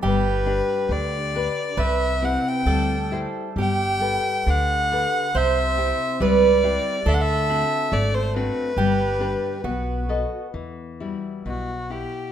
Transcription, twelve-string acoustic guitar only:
\new Staff \with { instrumentName = "Twelve-string acoustic guitar" } { \time 2/4 \key g \major \tempo 4 = 68 g'2 | b'4 a'4 | g'2 | c''4 b'4 |
a'2 | g'4 fis'4 | \key e \minor r2 | }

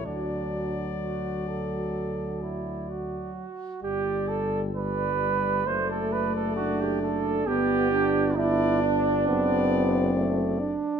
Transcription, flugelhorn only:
\new Staff \with { instrumentName = "Flugelhorn" } { \time 4/4 \key d \major \tempo 4 = 66 d'4 fis'8 a'4 e'8 fis'4 | \key g \major g'8 a'8 b'4 c''16 a'16 b'16 a'16 fis'16 g'16 a'8 | g'4 d'2~ d'8 r8 | }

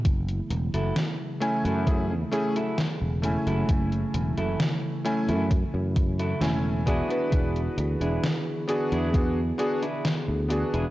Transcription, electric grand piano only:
\new Staff \with { instrumentName = "Electric grand piano" } { \time 4/4 \key fis \minor \tempo 4 = 66 r4. <a cis' e' gis''>8 <a cis' e' gis'>16 r16 <a cis' e' gis'>16 r8. <a cis' e' gis''>8~ | <a cis' e' gis''>4. <a cis' e' gis''>8 r4 <a cis' e' gis''>8 <b d' fis' gis'>16 <b d' fis' b'>16~ | <b d' fis' b'>4. <b d' fis' gis'>8 <b d' fis' gis'>16 r16 <b d' fis' gis'>16 r8. <b d' fis' gis'>8 | }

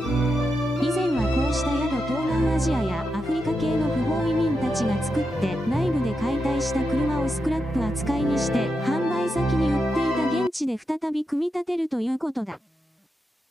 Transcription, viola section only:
\new Staff \with { instrumentName = "Viola section" } { \time 3/4 \key c \major \tempo 4 = 155 b'4 d''4 d''4 | e''2. | c''4 e''4 g'4 | a'4 c''2 |
d''4 c''4 b'4 | c''2.~ | c''2~ c''8 r8 | r4 <e' g'>4 <e' g'>4 |
r4 <e' g'>4 <e' g'>4 | }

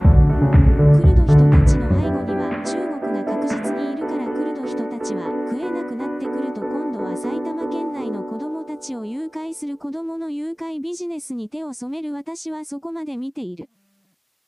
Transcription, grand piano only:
\new Staff \with { instrumentName = "Grand piano" } { \time 4/4 \key b \minor \tempo 4 = 121 <a d' fis' a'>16 r16 <a d' fis' a'>8 r16 <a d' fis' a'>8 r16 <a d' fis' a'>16 r16 <a d' fis' a'>8 r16 <a d' fis' b'>8 r16 | <b d' e' g'>16 r16 <b d' e' g'>8 r16 <b d' e' g'>8 r16 <b d' e' g'>16 r16 <b d' e' a'>8 r16 <b d' e' g'>8 r16 | <b d' fis' a'>16 r16 <b d' fis' a'>8 r16 <b d' fis' a'>8 r16 <b d' fis' a'>16 r16 <b d' fis' a'>8 r16 <b d' fis' b'>8 r16 | <b d' fis' b'>16 r16 <b d' fis' a'>8 r16 <b d' fis' a'>8 r16 <b d' fis' a'>16 r16 <b d' fis' a'>8 r16 <b d' fis' a'>8 r16 |
<b d' fis' a'>1~ | <b d' fis' a'>1 | }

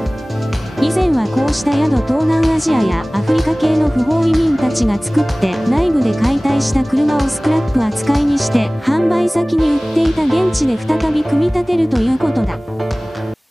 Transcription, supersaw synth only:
\new Staff \with { instrumentName = "Supersaw synth" } { \time 4/4 \key a \minor \tempo 4 = 126 g''8 e''8 r16 g''16 r16 d''16 r8 c''8 d''16 r16 d''16 r16 | e''8 d''8 r16 e''16 r16 c''16 d''16 r8 c''8 r8. | f''8 e''8 r16 f''16 r16 d''16 r8 c''8 d''16 r16 d''16 r16 | e''8 d''8 r16 e''16 r16 c''16 d''16 r8 c''8 r8. |
g''8 e''8 r16 g''16 r16 d''16 r8 c''8 d''16 r16 d''16 r16 | r1 | r1 | }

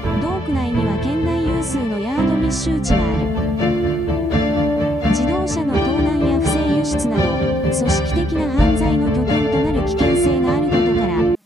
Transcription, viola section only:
\new Staff \with { instrumentName = "Viola section" } { \time 12/8 \key d \minor \tempo 4. = 84 <a e'>8 <a e'>8 <a c'>8 <a e'>8 <a e'>8 <a c'>8 <c' e'>8 <c' e'>8 r8 <c' e'>8 <c' e'>8 <c' d'>8 | a8 a8 a8 a8 a8 a8 a8 a8 a8 a8 a8 a8 | g8 g8 g8 g8 g8 g8 g8 g8 g8 g8 g8 g8 | a8 a8 a8 a8 a8 a8 a8 a8 a8 a8 a8 a8 | }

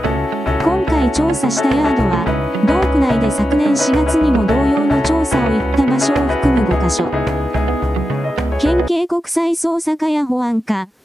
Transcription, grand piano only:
\new Staff \with { instrumentName = "Grand piano" } { \time 4/4 \key a \lydian \tempo 4 = 108 <cis' e' fis' a'>8 r16 <cis' e' fis' a'>8 r16 <cis' e' fis' a'>4 r16 <cis' e' fis' a'>8 <cis' e' fis' a'>8 r16 | <cis' dis' e' b'>8 r16 <cis' dis' e' b'>8 r16 <cis' dis' e' b'>4 r16 <cis' dis' e' b'>8 <cis' dis' e' b'>8 r16 | <cis' e' fis' a'>8 r16 <cis' e' fis' a'>8 r16 <cis' e' fis' b'>4 r16 <cis' e' fis' gis'>8 <cis' e' fis' b'>8 r16 | <b dis' e' gis'>8 r16 <b dis' e' gis'>8 r16 <b dis' e' gis'>4 r16 <gis' dis''>8 <gis' cis''>16 <fis' b'>16 <dis' gis'>16 | }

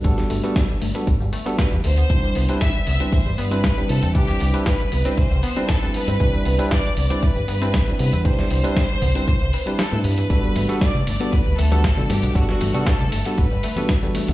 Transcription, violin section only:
\new Staff \with { instrumentName = "Violin section" } { \time 4/4 \key c \lydian \tempo 4 = 117 r2. b'8 c''8~ | c''4 e''8 e''8 c''8 b'4 a'8 | g'4 b'4 c''4 a'8 b'8~ | b'4 d''8 d''8 b'4. b'8 |
c''2. a'8 b'8~ | b'4 d''8 d''8 b'8 a'4 g'8 | fis'4 a'4 b'4. r8 | }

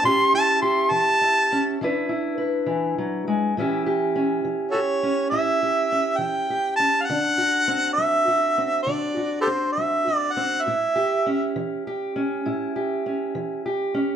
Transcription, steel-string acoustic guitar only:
\new Staff \with { instrumentName = "Steel-string acoustic guitar" } { \time 12/8 \key a \mixolydian \tempo 4. = 68 << { <cis' e' g'>8 e'8 g'4 e'8 cis'8 <d' e' b'>8 e'8 b'2 | <e cis' e' g'>8 g'8 cis'4 g'8 cis'8 e'8 g'8 cis'4 g'8 cis'8 | d'8 fis'8 c'4 fis'8 c'8 d'8 fis'8 c'4 fis'8 c'8 | e'8 g'8 cis'4 g'8 cis'8 e'8 g'8 cis'4 g'8 cis'8 | } \\ { a,4 r8 e4 r8 e4 r8 e8 fis8 gis8 | a,4 r8 e4 r8 a,4 r8 e4 r8 | d4 r8 fis4 r8 d4 r8 fis4 r8 | a,4 r8 e4 r8 a,4 r8 e4 r8 | } >> }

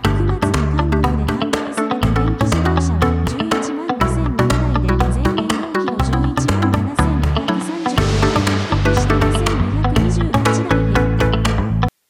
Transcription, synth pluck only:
\new Staff \with { instrumentName = "Synth pluck" } { \time 4/4 \key g \major \tempo 4 = 121 <a d' g'>8 r16 <a d' g'>8. r16 <a d' g'>8 r16 <a d' g'>8. r16 <a d' a'>8 | r16 <b cis' a'>8. r16 <b cis' fis'>8 r16 <b cis' a'>8. r16 <b cis' a'>8. r16 | <g e' fis'>8 r16 <g e' fis'>8. r16 <g e' fis'>8 r16 <g e' fis'>8. r16 <g e' fis'>8 | r16 <b c' e'>8. r16 <b c' e'>8 r16 <fis d' e'>8. r16 <fis d' e'>8. r16 |
<a d' g' a'>8 <a d' g' a'>4 r16 <a d' g' b'>8 <a d' g' a'>16 <a d' g' a'>4. | r4 <cis' e' a' b'>8 <cis' e' a' b'>8 <cis' e' a' b'>8 <cis' e' a' b'>4~ <cis' e' a' b'>16 r16 | }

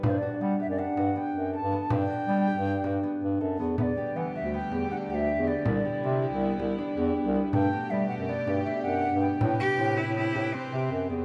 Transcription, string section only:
\new Staff \with { instrumentName = "String section" } { \time 5/4 \key g \major \tempo 4 = 160 << { r1 r4 | r1 r4 | <g a g'>1~ <g a g'>4 | <b e'>1~ <b e'>4 |
<b, a g'>1~ <b, a g'>4 | <c g' b'>1~ <c g' b'>4 | } \\ { r1 r4 | r1 r4 | d1~ d4~ | d1~ d4 |
r1 r4 | r1 r4 | } >> }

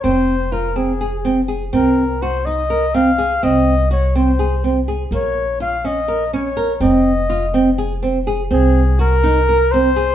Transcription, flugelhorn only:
\new Staff \with { instrumentName = "Flugelhorn" } { \time 7/8 \key f \phrygian \tempo 4 = 124 c''4 bes'8 aes'4. r8 | bes'4 c''8 ees''4 f''4 | ees''4 des''8 c''4. r8 | des''4 f''8 ees''4 des''4 |
ees''2 r4. | aes'4 bes'4. c''4 | }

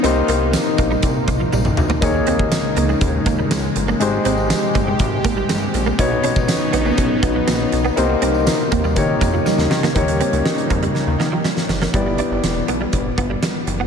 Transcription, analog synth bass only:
\new Staff \with { instrumentName = "Analog synth bass" } { \clef bass \time 4/4 \key ees \mixolydian \tempo 4 = 121 c,8 c,8. r16 bes,,8 c,8 c,8 bes,,8 d,8 | ees,8 ees,8. r16 des,8 ees,8 ees,8 des,8 g,,8 | aes,,8 aes,,8. r16 g,,8 aes,,8 aes,,8 g,,8 bes,,8 | b,,8 b,,8. r16 bes,,8 b,,8 b,,8 bes,,8 b,,8 |
c,8 c,8. r16 ees,8 ees8 f,8 ees,16 ees,16 ees8 | ees,8. des,16 r8 f,8 r16 ees,16 ees8 r8 ges,,8 | g,,8. g,,16 e,,8 b,,8 g,,8 g,,8 r8 ges,,8 | }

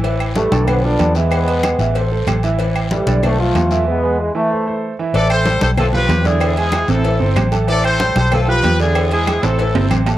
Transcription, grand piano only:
\new Staff \with { instrumentName = "Grand piano" } { \time 4/4 \key a \minor \tempo 4 = 189 <e e' e''>4 <g g' a'>8 <d d' d''>4 <f f' a'>4 <e e' e''>8~ | <e e' e''>8 <gis gis' b'>4 <e e' e''>8 <a a' c''>8 <a a' c''>4 <e e' e''>8 | <e e' e''>4 <g g' a'>8 <d d' d''>4 <f f' a'>4 <e e' e''>8~ | <e e' e''>8 <gis gis' b'>4 <e e' e''>8 <a a' c''>8 <a a' c''>4 <e e' e''>8 |
<e e' e''>4 <g g' g''>4 <a a' a''>8 <f f' f''>4 <d d' d''>8~ | <d d' d''>8 <gis gis' gis''>4 <c c' c''>8 <e e' e''>8 <c c' c''>4 <a a' a''>8 | <e e' e''>4 <g g' g''>4 <a a' a''>8 <f f' f''>4 <d d' d''>8~ | <d d' d''>8 <gis gis' gis''>4 <c c' c''>8 <e e' e''>8 <c c' c''>4 <a a' a''>8 | }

